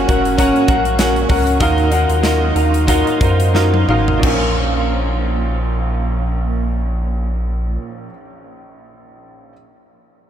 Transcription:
0.00 0.07 C#4 loud
0.00 0.08 F#4 loud
0.00 0.09 A#4 loud
0.00 0.09 F#5 loud
0.07 0.52 F#1 loud
0.07 0.37 F#3 medium
0.07 0.38 A#3 medium
0.07 0.31 C#4 medium
0.07 0.39 C#4 medium
0.07 0.38 F#4 medium
0.07 0.32 F#4 medium
0.07 0.32 A#4 medium
0.07 0.32 F#5 loud
0.07 kick loud
0.07 closed hi-hat medium
0.25 closed hi-hat medium
0.38 0.68 F#3 medium
0.38 0.69 A#3 medium
0.38 0.62 C#4 loud
0.38 0.68 C#4 medium
0.38 0.62 F#4 loud
0.38 0.67 F#4 medium
0.38 0.62 A#4 loud
0.38 0.63 F#5 loud
0.38 kick medium
0.38 closed hi-hat loud
0.56 closed hi-hat soft
0.68 1.26 A#1 loud
0.68 0.98 F#3 soft
0.68 0.99 A#3 medium
0.68 0.92 C#4 medium
0.68 0.99 C#4 medium
0.68 0.99 F#4 medium
0.68 0.92 F#4 medium
0.68 0.93 A#4 medium
0.68 0.93 F#5 loud
0.68 kick loud
0.68 closed hi-hat medium
0.85 closed hi-hat medium
0.98 1.30 F#2 medium
0.98 1.30 C#3 medium
0.98 1.30 F#3 loud
0.98 1.30 A#3 medium
0.98 1.23 C#4 medium
0.98 1.29 C#4 medium
0.98 1.23 F#4 medium
0.98 1.28 F#4 loud
0.98 1.23 A#4 medium
0.98 1.24 F#5 loud
0.98 snare loud
0.98 closed hi-hat loud
1.16 closed hi-hat soft
1.29 1.58 C#2 loud
1.29 1.60 F#3 medium
1.29 1.60 A#3 medium
1.29 1.53 C#4 medium
1.29 1.61 C#4 medium
1.29 1.54 F#4 medium
1.29 1.60 F#4 medium
1.29 1.54 A#4 medium
1.29 1.54 F#5 loud
1.29 kick medium
1.29 open hi-hat medium
1.47 closed hi-hat medium
1.60 2.06 D#2 loud
1.60 1.92 D#3 loud
1.60 2.52 D#3 medium
1.60 1.92 F#3 loud
1.60 1.92 A#3 medium
1.60 1.85 D#4 loud
1.60 1.92 D#4 loud
1.60 1.90 F4 medium
1.60 1.85 F#4 loud
1.60 1.85 A#4 loud
1.60 1.86 F5 loud
1.60 kick loud
1.60 closed hi-hat medium
1.78 closed hi-hat soft
1.91 2.23 A#3 soft
1.91 2.16 D#4 medium
1.91 2.23 D#4 medium
1.91 2.23 F4 medium
1.91 2.17 F#4 medium
1.91 2.17 A#4 medium
1.91 2.17 F#5 loud
1.91 closed hi-hat medium
2.09 2.52 D#2 medium
2.09 closed hi-hat medium
2.22 2.55 D#3 loud
2.22 2.56 F#3 loud
2.22 2.56 A#3 loud
2.22 2.48 D#4 loud
2.22 2.55 D#4 loud
2.22 2.54 F4 loud
2.22 2.49 F#4 medium
2.22 2.49 A#4 medium
2.22 2.49 F5 loud
2.22 snare loud
2.22 closed hi-hat medium
2.54 3.03 D#2 loud
2.54 2.87 A#3 medium
2.54 2.81 D#4 medium
2.54 2.88 D#4 medium
2.54 2.88 F4 medium
2.54 2.81 F#4 medium
2.54 2.81 A#4 medium
2.54 2.81 F5 medium
2.54 closed hi-hat medium
2.74 closed hi-hat medium
2.87 3.21 F#3 medium
2.87 3.21 A#3 medium
2.87 3.13 D#4 loud
2.87 3.21 D#4 medium
2.87 3.19 F4 medium
2.87 3.14 F#4 loud
2.87 3.14 A#4 loud
2.87 3.14 F5 loud
2.87 kick loud
2.87 closed hi-hat loud
3.07 closed hi-hat soft
3.20 3.85 F#2 loud
3.20 3.54 A#3 soft
3.20 3.47 D#4 medium
3.20 3.54 D#4 medium
3.20 3.54 F4 medium
3.20 3.47 F#4 medium
3.20 3.48 A#4 medium
3.20 3.48 C5 medium
3.20 kick loud
3.20 closed hi-hat medium
3.40 closed hi-hat medium
3.54 3.88 D#3 medium
3.54 3.89 F#3 medium
3.54 3.89 A#3 medium
3.54 3.81 D#4 medium
3.54 3.88 D#4 medium
3.54 3.86 F4 loud
3.54 3.81 F#4 medium
3.54 3.81 A#4 medium
3.54 3.82 F5 medium
3.54 snare medium
3.74 high tom medium
3.88 4.21 G#1 loud
3.88 4.24 A#3 medium
3.88 4.15 D#4 loud
3.88 4.23 D#4 medium
3.88 4.23 F4 medium
3.88 4.16 F#4 medium
3.88 4.16 A#4 medium
3.88 4.16 F5 loud
3.88 mid tom medium
4.08 floor tom medium
4.17 8.08 A#2 medium
4.17 8.06 C#4 medium
4.23 7.78 A#1 loud
4.23 8.10 A#1 loud
4.23 8.14 F3 medium
4.23 8.10 A#4 medium
4.23 8.14 F5 loud
4.23 kick loud
4.23 crash loud
4.29 8.19 A#3 medium
4.33 8.24 C#4 medium
4.38 8.29 F4 medium

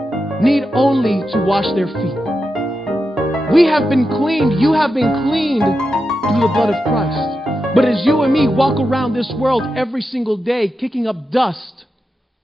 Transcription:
0.00 0.10 D#5 medium
0.12 0.38 G#1 medium
0.12 0.38 G#2 medium
0.12 0.30 F5 medium
0.31 0.42 C#5 medium
0.43 0.60 G#3 soft
0.43 0.60 C4 soft
0.43 0.60 D#4 soft
0.43 0.72 G#4 medium
0.43 0.72 C5 medium
0.43 0.73 D#5 medium
0.72 0.98 A#1 medium
0.72 0.98 A#2 medium
0.72 1.01 G4 medium
0.72 1.01 A#4 medium
0.72 1.03 C#5 medium
1.03 1.20 G3 soft
1.03 1.20 A#3 soft
1.03 1.21 D#4 soft
1.03 1.21 G4 medium
1.03 1.20 A#4 medium
1.03 1.21 D#5 medium
1.22 1.34 C5 medium
1.33 1.60 D#2 soft
1.33 1.60 D#3 medium
1.33 1.51 G4 medium
1.33 1.51 A#4 medium
1.33 1.51 C#5 medium
1.52 1.64 C5 medium
1.64 1.81 G3 soft
1.64 1.81 A#3 soft
1.64 1.82 C#4 soft
1.64 1.93 D#4 medium
1.64 1.93 G4 medium
1.64 1.94 A#4 medium
1.94 2.20 A#1 medium
1.94 2.21 A#2 medium
1.94 2.15 C5 medium
2.16 2.26 A#4 medium
2.25 2.42 G3 soft
2.25 2.43 A#3 soft
2.25 2.43 C#4 soft
2.25 2.43 C#5 medium
2.25 2.41 D#5 medium
2.25 2.43 G5 medium
2.42 2.55 D#5 medium
2.55 2.81 A#1 medium
2.55 2.81 A#2 medium
2.55 2.86 F5 medium
2.86 3.03 G3 soft
2.86 3.04 A#3 soft
2.86 3.04 C#4 soft
2.86 3.15 G4 medium
2.86 3.15 A#4 medium
2.86 3.17 D#5 medium
3.17 3.43 D#2 medium
3.17 3.43 D#3 medium
3.17 3.35 G4 medium
3.17 3.35 A#4 medium
3.17 3.35 C#5 medium
3.34 3.47 E5 medium
3.47 3.64 G3 soft
3.47 3.65 A#3 soft
3.47 3.65 E4 soft
3.47 3.65 G4 medium
3.47 3.65 A#4 medium
3.47 3.66 D#5 medium
3.66 3.78 C#5 medium
3.78 4.04 G#1 medium
3.78 4.04 G#2 medium
3.78 4.07 D#4 medium
3.78 4.07 G#4 medium
3.78 4.08 C5 medium
4.09 4.26 G#3 soft
4.09 4.38 C4 medium
4.09 4.38 D#4 medium
4.09 4.39 G#4 medium
4.40 4.66 D#2 medium
4.40 4.65 D#3 medium
4.40 4.60 A#4 medium
4.62 4.71 G#4 medium
4.72 4.88 G#3 soft
4.72 4.88 C4 soft
4.72 4.89 D#4 medium
5.01 5.27 C#2 medium
5.01 5.27 C#3 medium
5.01 5.59 G#4 medium
5.01 5.59 C#5 medium
5.01 5.62 F5 medium
5.31 5.48 G#3 soft
5.31 5.48 C#4 soft
5.31 5.48 F4 medium
5.60 5.87 C#2 medium
5.60 5.87 C#3 medium
5.60 5.79 C#5 medium
5.60 5.79 E5 medium
5.60 5.79 G#5 loud
5.79 5.92 C6 loud
5.93 6.09 G#3 soft
5.93 6.10 C#4 soft
5.93 6.10 E4 medium
5.93 6.11 A#5 medium
6.10 6.22 C#6 loud
6.23 6.49 G#1 medium
6.23 6.49 G#2 medium
6.23 6.41 D#5 medium
6.23 6.41 G#5 medium
6.23 6.41 C6 loud
6.41 6.53 A#5 loud
6.54 6.71 G#3 soft
6.54 6.71 C4 soft
6.54 6.72 D#4 medium
6.54 6.72 C5 medium
6.54 6.72 D#5 medium
6.54 6.72 G#5 loud
6.72 6.84 F5 loud
6.86 7.11 D#2 medium
6.86 7.11 D#3 medium
6.86 7.14 C#5 medium
6.86 7.14 D#5 medium
6.86 7.14 G5 medium
7.15 7.32 F3 soft
7.15 7.32 C#4 soft
7.15 7.33 D#4 soft
7.15 7.44 C#5 medium
7.15 7.44 D#5 medium
7.15 7.45 G5 medium
7.46 7.72 G#1 medium
7.46 7.72 G#2 medium
7.46 7.64 F5 medium
7.64 7.76 C#5 medium
7.76 7.93 G#3 medium
7.76 7.94 C4 soft
7.76 7.94 D#4 soft
7.76 7.94 G#4 medium
7.76 7.93 C5 medium
7.76 7.94 D#5 medium
7.94 8.06 C5 medium
8.07 8.33 A#1 medium
8.07 8.33 A#2 medium
8.07 8.24 F3 soft
8.07 8.24 G#3 soft
8.07 8.24 A#3 soft
8.07 8.24 G#4 medium
8.07 8.24 A#4 medium
8.07 8.25 D5 loud
8.25 8.37 C5 medium
8.37 8.63 D#2 medium
8.37 8.64 D#3 medium
8.37 8.55 G3 soft
8.37 8.55 C#4 soft
8.37 8.55 D#4 medium
8.37 8.54 G4 medium
8.37 8.56 A#4 medium
8.56 8.68 G4 medium
8.67 8.93 G#1 medium
8.67 8.93 G#2 medium
8.67 8.98 C4 medium
8.67 9.56 D#4 medium
8.67 9.59 G#4 medium
8.98 9.16 D#3 soft
8.98 9.15 G#3 soft
8.98 9.16 C4 medium
9.30 9.55 D#2 medium
9.30 9.55 D#3 medium
9.58 9.84 G1 medium
9.58 9.83 G2 medium
9.58 9.84 G5 medium
9.58 9.84 D#6 medium
9.58 9.84 G6 medium

